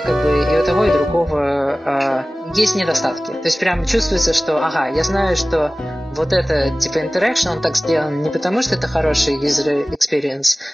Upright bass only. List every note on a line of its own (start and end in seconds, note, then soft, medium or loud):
0.04 0.45 B1 medium
0.67 0.84 A#2 medium
0.86 1.06 F#2 medium
1.07 1.25 E2 medium
1.26 1.80 E2 medium
2.50 3.03 A1 medium
3.73 4.26 F#1 medium
4.95 5.49 B1 medium
5.78 6.05 B1 medium
6.19 6.73 C2 medium
7.42 7.96 A1 medium
8.66 9.19 B1 medium
9.87 9.95 E2 medium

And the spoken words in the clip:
как бы и у того, и другого э, есть недостатки. То есть прям чувствуется, что, ага, я знаю, что вот это типа interaction, он так сделан не потому, что это хороший user experience,